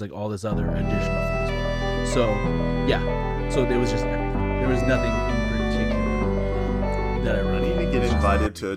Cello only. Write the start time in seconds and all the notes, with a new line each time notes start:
0.53 G3
1.49 B3
3.40 D4
4.35 D4
4.66 C4
4.98 B3
5.28 A3
6.22 G3
7.16 F#3
8.11 G3
8.43 A3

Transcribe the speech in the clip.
like all this other additional food as well. So yeah, so it was just everything. There was nothing in particular um, that I I need to get invited to a